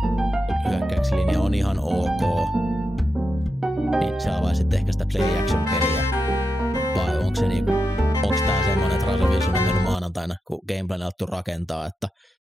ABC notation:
X:1
M:4/4
L:1/8
Q:1/4=192
K:Gm
V:1 name="Upright piano"
a g f g ^f e d ^c | e z3 ^f g a a- | a2 z4 z [^F^f]- | [^F^f] [Gcefg]3 z4 |
z [G,Gg]2 [A,Aa]2 [Ccc']2 [Ggg'] | [G,Gg]2 [B,Bb] [Ccc']2 [^F^f^f']2 [B,Bb]- | [B,Bb] [G,Gg]2 [A,Aa]2 [Ccc']2 [Ggg'] | [G,Gg]2 [B,Bb] [Ccc']2 [^F^f^f']2 [B,Bb] |]
V:2 name="Upright piano"
[F,A,B,] z3 [^F,A,C] z3 | [E,B,D]4 [^F,A,C]3 z | [F,A,B,]3 z [^F,A,C] z3 | [E,B,D] z3 [^F,A,C]4 |
z8 | z8 | z8 | z8 |]
V:3 name="Horn section"
z8 | z8 | z8 | z8 |
z [G,EG]3 [CAc] [CAc]2 [B,GB]- | [B,GB]3 [CAc]2 z3 | z [G,EG]3 [CAc] [CAc]3 | [B,GB]3 [B,GB] [DAd] [CAc]2 z |]
V:4 name="Upright bass" clef=bass
G,,,3 D,,3 C,,2- | C,,3 D,,2 A,,, G,,,2- | G,,,3 D,,3 C,,2- | C,,3 D,,3 G,,,2- |
G,,,3 D,,3 C,,2- | C,,3 D,,3 G,,,2- | G,,,3 D,,3 C,,2- | C,,3 D,,2 A,,, G,,,2 |]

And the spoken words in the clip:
hyökkäyksi linja on ihan ok, niin se avaisi sitten ehkä sitä play action peliä, vai onko se niinku, onko tämä semmoinen, että Russell Wilson on mennyt maanantaina, kun gameplan alettu rakentaa, että